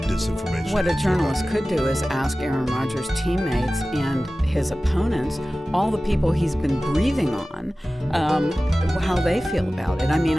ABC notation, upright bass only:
X:1
M:6/8
L:1/16
Q:3/8=139
K:D
V:1 name="Upright bass" clef=bass
A,,,6 A,,,6 | D,,6 D,,6 | D,,6 D,,6 | A,,,6 A,,,6 |
A,,,6 A,,,6 | D,,6 D,,6 | D,,6 D,,6 | D,,6 D,,6 |
D,,6 z6 | [K:Bm] B,,,4 F,, z F,,4 B,,,2 | E,,4 B,,, z B,,,4 E,,2 | F,,4 C,, z C,,4 E,,2 |]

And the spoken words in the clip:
disinformation. What a journalist could do is ask Aaron Rodgers' teammates and his opponents, all the people he's been breathing on, um, how they feel about it. I mean,